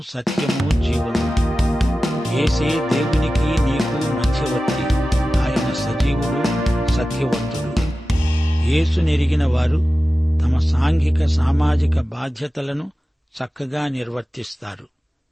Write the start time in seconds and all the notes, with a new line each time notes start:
0.27 snare
0.38 snare
0.49 snare
0.60 mid tom
0.71 D#2 A#3 F4 G4 D#5, kick, closed hi-hat
0.93 closed hi-hat
1.15 D#2, snare, closed hi-hat
1.37 D#2, kick, closed hi-hat
1.59 D#2, kick, closed hi-hat
1.81 F2, kick, closed hi-hat
2.03 D#2, snare, closed hi-hat
2.25 A#1 C4 A#4 D5, closed hi-hat
2.47 kick, closed hi-hat
2.69 closed hi-hat
2.91 A#1, snare, closed hi-hat
3.13 A#1, kick, closed hi-hat
3.35 A#1, kick, closed hi-hat
3.57 A#1, kick, closed hi-hat
3.80 A#1, snare, closed hi-hat
4.01 A#1, closed hi-hat
4.24 C2 D#4 G4 D5, kick, closed hi-hat
4.46 closed hi-hat
4.68 C2, snare, closed hi-hat
4.90 C2, kick, closed hi-hat
5.12 C2, kick, closed hi-hat
5.34 D2, kick, closed hi-hat
5.56 C2, snare, closed hi-hat
5.78 G#1, closed hi-hat
6.00 A#1 A#3 D4 F4, kick, closed hi-hat
6.22 closed hi-hat
6.44 A#1, snare, closed hi-hat
6.66 A#1, kick, closed hi-hat
6.88 A#1, kick, closed hi-hat
7.11 C2, closed hi-hat
7.33 A#1, snare, closed hi-hat
7.54 D2, closed hi-hat
7.77 D#2, kick, snare
8.10 D#2, kick, crash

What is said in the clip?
సత్యము జీవము. ఏసే దేవునికి నీకు మధ్యవర్తి. ఆయన సజీవుడు సత్యవంతుడు. ఏసు నెరిగిన వారు తమ సాంఘిక సామాజిక బాధ్యతలను చక్కగా నిర్వర్తిస్తారు.